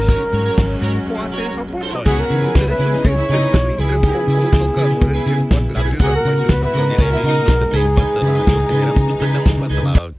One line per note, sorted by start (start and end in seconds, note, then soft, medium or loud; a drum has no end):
0.00 0.15 G#1 medium
0.00 2.03 F#3 medium
0.00 2.03 G#3 medium
0.00 2.03 C#4 medium
0.00 0.83 A#4 loud
0.08 0.21 F#4 medium
0.08 0.22 A#4 medium
0.08 0.22 C#5 medium
0.08 kick loud
0.08 closed hi-hat medium
0.32 0.49 G#2 loud
0.32 0.43 F#4 medium
0.32 0.43 A#4 medium
0.32 0.44 C#5 medium
0.32 open hi-hat medium
0.46 0.56 F#4 soft
0.46 0.56 A#4 medium
0.46 0.55 C#5 medium
0.46 closed hi-hat soft
0.58 0.73 G#1 loud
0.58 kick loud
0.58 snare loud
0.58 closed hi-hat medium
0.70 muted clean electric guitar stroke medium
0.82 0.98 G#2 medium
0.82 0.95 F#4 medium
0.82 0.95 A#4 loud
0.82 0.94 C#5 medium
0.82 open hi-hat soft
0.95 muted clean electric guitar stroke soft
0.95 closed hi-hat soft
1.08 muted clean electric guitar stroke soft
1.20 muted clean electric guitar stroke soft
1.32 1.45 F#4 medium
1.32 1.44 A#4 medium
1.32 1.43 C#5 medium
1.44 1.55 F#4 soft
1.44 1.55 A#4 soft
1.44 1.54 C#5 medium
1.69 muted clean electric guitar stroke soft
1.81 2.01 F#4 medium
1.81 1.93 A#4 medium
1.81 1.92 C#5 loud
1.93 muted clean electric guitar stroke soft
2.05 2.21 C#2 loud
2.05 5.96 C#3 medium
2.05 3.77 B3 medium
2.05 3.77 C#4 medium
2.05 2.18 E4 medium
2.05 5.97 E4 medium
2.05 2.26 F#4 medium
2.05 2.21 G#4 loud
2.05 3.77 G#4 medium
2.05 2.19 G#4 medium
2.05 2.20 B4 medium
2.05 2.27 F#5 loud
2.05 kick loud
2.05 crash medium
2.20 2.58 A#4 medium
2.30 2.46 C#3 loud
2.30 2.40 E4 medium
2.30 2.41 G#4 medium
2.30 2.41 B4 medium
2.30 open hi-hat medium
2.42 2.54 E4 medium
2.42 2.53 F#4 medium
2.42 2.53 G#4 medium
2.42 2.53 B4 medium
2.42 2.53 F#5 medium
2.42 closed hi-hat soft
2.55 2.71 C#2 loud
2.55 2.68 B4 medium
2.55 kick loud
2.55 snare loud
2.55 closed hi-hat medium
2.67 2.78 E4 medium
2.67 3.08 B4 loud
2.67 2.78 E5 medium
2.67 muted clean electric guitar stroke soft
2.79 2.95 C#3 loud
2.79 2.92 E4 medium
2.79 2.93 G#4 medium
2.79 2.91 B4 medium
2.79 open hi-hat soft
2.92 3.02 D#4 medium
2.92 3.02 D#5 medium
2.92 muted clean electric guitar stroke soft
2.92 snare soft
2.92 closed hi-hat soft
3.04 3.20 C#2 medium
3.04 3.15 C#4 loud
3.04 3.15 C#5 loud
3.04 3.81 C#5 loud
3.04 muted clean electric guitar stroke soft
3.04 kick loud
3.04 closed hi-hat medium
3.16 3.27 E4 medium
3.16 3.27 E5 medium
3.16 muted clean electric guitar stroke soft
3.29 3.45 C#3 loud
3.29 3.49 D#4 loud
3.29 3.42 E4 medium
3.29 3.42 G#4 medium
3.29 3.40 B4 loud
3.29 3.50 D#5 loud
3.29 open hi-hat medium
3.41 3.53 E4 soft
3.41 3.52 G#4 medium
3.41 3.52 B4 medium
3.41 closed hi-hat soft
3.54 3.70 B1 medium
3.54 kick loud
3.54 snare loud
3.54 closed hi-hat medium
3.66 muted clean electric guitar stroke soft
3.78 4.10 C#2 medium
3.78 5.98 B3 medium
3.78 3.91 E4 medium
3.78 3.91 G#4 medium
3.78 5.76 G#4 medium
3.78 3.90 B4 medium
3.78 open hi-hat medium
3.91 muted clean electric guitar stroke soft
3.91 closed hi-hat soft
4.03 4.23 E4 medium
4.03 4.24 G#4 medium
4.03 4.24 B4 medium
4.03 kick loud
4.03 closed hi-hat medium
4.28 4.43 C#3 loud
4.28 4.38 E4 medium
4.28 4.39 G#4 medium
4.28 4.39 B4 medium
4.28 open hi-hat medium
4.40 4.51 E4 medium
4.40 4.51 G#4 medium
4.40 4.51 B4 medium
4.40 closed hi-hat soft
4.53 4.68 C#2 medium
4.53 kick loud
4.53 snare loud
4.53 closed hi-hat medium
4.65 muted clean electric guitar stroke medium
4.76 4.92 C#3 loud
4.76 4.90 E4 medium
4.76 4.90 G#4 medium
4.76 4.89 B4 medium
4.76 open hi-hat medium
4.89 muted clean electric guitar stroke soft
4.89 snare soft
4.89 closed hi-hat soft
5.01 5.17 C#2 medium
5.01 muted clean electric guitar stroke medium
5.01 kick loud
5.01 closed hi-hat medium
5.14 5.25 E4 medium
5.14 5.26 G#4 medium
5.14 5.27 B4 medium
5.26 5.42 C#3 loud
5.26 5.36 E4 medium
5.26 5.37 G#4 medium
5.26 5.37 B4 medium
5.26 open hi-hat medium
5.38 muted clean electric guitar stroke soft
5.38 closed hi-hat soft
5.51 5.67 A#1 medium
5.51 kick loud
5.51 snare loud
5.51 closed hi-hat medium
5.64 muted clean electric guitar stroke soft
5.74 5.91 B1 medium
5.74 5.88 E4 medium
5.74 5.88 G#4 loud
5.74 5.87 B4 loud
5.74 open hi-hat medium
5.87 muted clean electric guitar stroke soft
5.87 closed hi-hat soft
5.99 6.16 C#2 loud
5.99 9.91 G#3 medium
5.99 6.13 B3 medium
5.99 7.71 B3 medium
5.99 6.13 F#4 loud
5.99 7.71 F#4 medium
5.99 6.21 F#4 loud
5.99 6.13 G#4 loud
5.99 6.14 A#4 medium
5.99 6.21 F#5 loud
5.99 kick loud
5.99 closed hi-hat medium
6.16 6.53 A#4 loud
6.24 6.41 C#3 loud
6.24 6.35 B3 medium
6.24 6.35 F#4 medium
6.24 6.35 A#4 medium
6.24 open hi-hat medium
6.36 6.48 B3 soft
6.36 6.48 F#4 medium
6.36 6.47 A#4 medium
6.36 6.48 F#5 medium
6.36 closed hi-hat soft
6.49 6.65 C#2 loud
6.49 6.63 B4 loud
6.49 kick loud
6.49 snare loud
6.49 closed hi-hat medium
6.61 6.72 E4 medium
6.61 7.04 B4 loud
6.61 6.72 E5 medium
6.61 muted clean electric guitar stroke medium
6.73 6.90 C#3 loud
6.73 6.87 B3 medium
6.73 6.86 F#4 medium
6.73 6.85 A#4 loud
6.73 open hi-hat medium
6.85 6.97 D#4 medium
6.85 6.97 D#5 medium
6.85 muted clean electric guitar stroke soft
6.85 closed hi-hat soft
6.98 7.14 C#2 loud
6.98 7.09 C#4 loud
6.98 7.78 A#4 loud
6.98 7.09 C#5 loud
6.98 muted clean electric guitar stroke soft
6.98 kick loud
6.98 closed hi-hat medium
7.10 7.22 E4 medium
7.10 7.22 E5 medium
7.10 muted clean electric guitar stroke medium
7.22 7.39 C#3 loud
7.22 7.35 B3 medium
7.22 7.44 D#4 loud
7.22 7.34 F#4 medium
7.22 7.33 A#4 medium
7.22 7.44 D#5 loud
7.22 open hi-hat medium
7.34 7.46 B3 medium
7.34 7.46 F#4 medium
7.34 7.45 A#4 medium
7.34 closed hi-hat soft
7.48 7.64 B1 loud
7.48 kick loud
7.48 snare loud
7.48 closed hi-hat medium
7.59 muted clean electric guitar stroke soft
7.71 8.04 C#2 medium
7.71 9.92 E3 medium
7.71 7.85 D#4 loud
7.71 9.92 D#4 loud
7.71 7.84 G#4 loud
7.71 7.83 B4 loud
7.71 open hi-hat medium
7.76 9.72 G#4 loud
7.84 muted clean electric guitar stroke medium
7.84 closed hi-hat soft
7.96 8.10 D#4 medium
7.96 8.10 G#4 medium
7.96 8.10 B4 medium
7.96 kick loud
7.96 closed hi-hat medium
8.21 8.38 C#3 loud
8.21 8.32 D#4 medium
8.21 8.32 G#4 medium
8.21 8.32 B4 medium
8.21 open hi-hat medium
8.34 8.45 D#4 soft
8.34 8.45 G#4 medium
8.34 8.44 B4 medium
8.34 closed hi-hat soft
8.47 8.63 C#2 loud
8.47 kick loud
8.47 snare loud
8.47 closed hi-hat medium
8.58 muted clean electric guitar stroke soft
8.70 8.87 C#3 loud
8.70 8.84 D#4 medium
8.70 8.83 G#4 medium
8.70 8.81 B4 medium
8.70 open hi-hat medium
8.82 muted clean electric guitar stroke medium
8.82 closed hi-hat soft
8.95 9.12 C#3 loud
8.95 muted clean electric guitar stroke soft
8.95 kick loud
8.95 closed hi-hat medium
9.07 muted clean electric guitar stroke soft
9.20 9.37 C#3 loud
9.20 9.33 D#4 loud
9.20 9.32 G#4 medium
9.20 9.31 B4 loud
9.20 open hi-hat medium
9.32 9.44 D#4 medium
9.32 9.43 G#4 medium
9.32 9.43 B4 medium
9.32 closed hi-hat soft
9.46 9.54 C#2 loud
9.46 kick loud
9.46 snare loud
9.46 closed hi-hat medium
9.58 9.65 C#3 loud
9.58 muted clean electric guitar stroke soft
9.69 9.78 C#2 loud
9.69 9.83 D#4 medium
9.69 9.82 G#4 loud
9.69 9.80 B4 medium
9.69 open hi-hat medium
9.82 9.91 C#3 loud
9.82 muted clean electric guitar stroke soft
9.82 closed hi-hat soft
9.93 9.98 C#2 loud
9.93 9.98 C#3 medium
9.93 9.98 B3 medium
9.93 9.98 E4 medium
9.93 9.98 E4 loud
9.93 9.98 G#4 medium
9.93 9.98 B4 medium
9.93 kick loud
9.93 crash loud